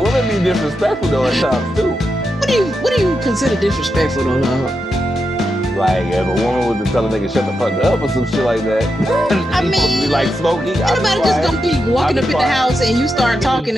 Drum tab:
CC |x-------|--------|--------|--------|
HH |-xxxxxxx|xxxxxxxx|xxxxxxxx|xxxxxxxx|
SD |--o---o-|--o---o-|--o---o-|--o---o-|
BD |o---o--o|o---o--o|o---o--o|o---o---|

CC |--------|--------|--------|
HH |xxxxxxxx|xxxxxxxx|xxxxxxxx|
SD |--o---o-|--o---o-|--o---o-|
BD |o---o--o|o---o--o|o---o--o|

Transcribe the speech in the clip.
women be disrespectful though at times too. What do you what do you consider disrespectful though, dog? Like if a woman was to tell a nigga shut the fuck up or some shit like that, he supposed to be like Smokey. I'll Anybody just gonna be walking be up in the house and you start talking